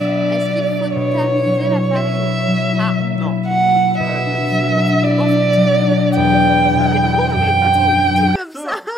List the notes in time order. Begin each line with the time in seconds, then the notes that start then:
Already playing: B2 F#3 B3 D4 F#4 D5
0.21 D4
0.46 F#4
0.71 D4
0.96 B2 C#5
1.21 E4
1.46 F#3
1.70 E4
1.96 F#4 E5
2.21 E4
2.47 F#3
2.72 E4
3.00 A#3
3.25 E4
3.48 F#4 F#5
3.75 E4
4.00 B2 E5
4.26 D4
4.51 F#3
4.76 D4
5.02 E4 D5
5.29 D4
5.57 F#3
5.87 D4
6.17 E2 G5
6.46 E4
6.75 B2
7.05 E4
7.34 F#2 G5
7.64 D4
7.93 F#3
8.22 D4